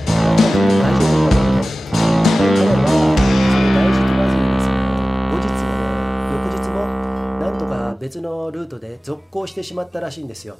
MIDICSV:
0, 0, Header, 1, 3, 480
1, 0, Start_track
1, 0, Tempo, 621118
1, 1012, Time_signature, 6, 3, 24, 8
1, 7537, End_track
2, 0, Start_track
2, 0, Title_t, "Picked electric bass"
2, 0, Program_c, 0, 34
2, 61, Note_on_c, 0, 33, 75
2, 338, Note_off_c, 0, 33, 0
2, 417, Note_on_c, 0, 43, 104
2, 602, Note_off_c, 0, 43, 0
2, 650, Note_on_c, 0, 36, 76
2, 744, Note_off_c, 0, 36, 0
2, 769, Note_on_c, 0, 39, 85
2, 956, Note_off_c, 0, 39, 0
2, 1014, Note_on_c, 0, 36, 93
2, 1199, Note_off_c, 0, 36, 0
2, 1489, Note_on_c, 0, 33, 66
2, 1770, Note_off_c, 0, 33, 0
2, 1850, Note_on_c, 0, 43, 93
2, 2037, Note_off_c, 0, 43, 0
2, 2091, Note_on_c, 0, 36, 78
2, 2184, Note_off_c, 0, 36, 0
2, 2207, Note_on_c, 0, 39, 78
2, 2395, Note_off_c, 0, 39, 0
2, 2449, Note_on_c, 0, 36, 85
2, 6084, Note_off_c, 0, 36, 0
2, 7537, End_track
3, 0, Start_track
3, 0, Title_t, "Drums"
3, 50, Note_on_c, 9, 42, 56
3, 128, Note_off_c, 9, 42, 0
3, 290, Note_on_c, 9, 42, 81
3, 299, Note_on_c, 9, 38, 112
3, 368, Note_off_c, 9, 42, 0
3, 376, Note_off_c, 9, 38, 0
3, 537, Note_on_c, 9, 42, 52
3, 615, Note_off_c, 9, 42, 0
3, 774, Note_on_c, 9, 42, 64
3, 852, Note_off_c, 9, 42, 0
3, 1012, Note_on_c, 9, 42, 73
3, 1015, Note_on_c, 9, 36, 98
3, 1089, Note_off_c, 9, 42, 0
3, 1092, Note_off_c, 9, 36, 0
3, 1254, Note_on_c, 9, 42, 50
3, 1331, Note_off_c, 9, 42, 0
3, 1498, Note_on_c, 9, 42, 57
3, 1575, Note_off_c, 9, 42, 0
3, 1734, Note_on_c, 9, 42, 82
3, 1743, Note_on_c, 9, 38, 106
3, 1812, Note_off_c, 9, 42, 0
3, 1820, Note_off_c, 9, 38, 0
3, 1975, Note_on_c, 9, 42, 60
3, 2052, Note_off_c, 9, 42, 0
3, 2215, Note_on_c, 9, 42, 58
3, 2293, Note_off_c, 9, 42, 0
3, 2450, Note_on_c, 9, 49, 79
3, 2452, Note_on_c, 9, 36, 90
3, 2527, Note_off_c, 9, 49, 0
3, 2530, Note_off_c, 9, 36, 0
3, 7537, End_track
0, 0, End_of_file